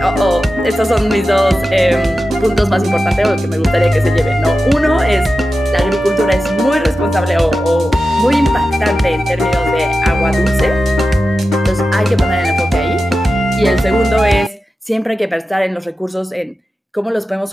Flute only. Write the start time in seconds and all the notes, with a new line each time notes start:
Already playing: F5
0.16 D5
0.44 D#5
0.71 F5
0.78 F5
0.86 F5
0.95 F5
1.03 F5
1.10 F5
1.24 F5
1.52 E5
1.93 E5
2.33 F5
2.41 F5
2.48 F5
2.56 F5
2.64 F5
2.70 F5
2.86 G5
3.65 F5
3.93 D#5
4.19 F5
4.46 D5
4.74 D#5
5.00 F5
5.26 D#5
5.52 D5
7.92 A#5
8.32 A#5
8.72 G5
8.79 G5
8.87 G5
8.94 G5
9.02 G5
9.11 G5
9.18 G5
9.25 G5
9.39 F5
9.79 G5
10.33 D#5
12.19 F5
12.45 G5
12.71 F5
13.12 A5
13.25 F5
13.65 D#5
13.79 F5
14.18 G#5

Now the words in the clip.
o estos son mis dos em, puntos más importantes o que me gustaría que se lleven, ¿no? Uno es, la agricultura es muy responsable o, o muy impactante en términos de agua dulce, entonces hay que poner el enfoque ahí. Y el segundo es, siempre hay que prestar en los recursos en cómo los podemos